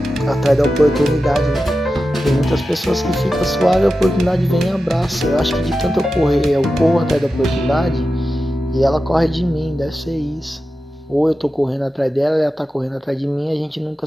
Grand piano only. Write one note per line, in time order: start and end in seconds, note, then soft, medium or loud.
0.00 0.14 C#3 medium
0.00 0.14 F3 medium
0.00 0.15 B3 medium
0.00 0.15 D#4 medium
0.17 0.45 E4 medium
0.17 0.44 A4 medium
0.64 1.03 C3 medium
0.64 1.03 G3 medium
0.64 1.03 B3 medium
0.64 1.04 E4 medium
0.64 0.93 G4 medium
0.64 0.95 B4 loud
0.94 1.05 A4 medium
0.94 1.04 C5 medium
1.06 1.13 G4 medium
1.06 1.11 B4 medium
1.23 1.35 A4 medium
1.23 1.34 C5 loud
1.36 1.53 B4 medium
1.36 1.54 D5 loud
1.55 1.61 C5 medium
1.55 1.60 E5 loud
1.68 1.84 B4 medium
1.68 1.83 D5 loud
1.85 2.40 A4 medium
1.85 2.39 C5 loud
2.25 2.54 C3 medium
2.25 2.55 G3 medium
2.25 2.55 B3 medium
2.25 2.55 E4 medium
2.86 3.03 F4 medium
2.86 3.12 A4 medium
3.04 3.13 D3 medium
3.04 3.13 A3 medium
3.04 3.13 C4 medium
3.04 3.13 F4 medium
3.15 3.32 A4 medium
3.15 3.33 C5 medium
3.32 3.70 D3 medium
3.32 3.71 A3 medium
3.32 3.71 C4 medium
3.32 3.71 F4 medium
3.32 3.60 B4 medium
3.32 3.62 D5 loud
3.61 4.17 C5 medium
3.61 4.16 E5 loud
4.03 4.18 C3 medium
4.03 4.19 G3 medium
4.03 4.19 A3 medium
4.03 4.19 F4 medium
4.49 4.60 C3 medium
4.49 4.60 G3 medium
4.49 4.60 A3 medium
4.49 4.60 C4 medium
5.21 5.65 D3 medium
5.21 5.66 G3 medium
5.21 5.66 B3 medium
5.21 5.66 E4 medium
5.21 5.50 G4 medium
5.21 5.49 B4 medium
5.52 5.58 B4 medium
5.52 5.57 D5 loud
5.72 5.99 E5 medium
5.72 6.02 G5 loud
6.04 7.07 C#5 medium
6.04 7.07 F5 medium
6.63 7.07 D#3 medium
6.63 7.07 A#3 medium
6.63 7.07 B3 medium
6.63 7.07 F4 medium
7.33 11.68 C3 medium
7.41 11.72 G3 medium
7.41 11.70 E5 medium
7.49 11.76 B3 medium
7.58 11.80 E4 medium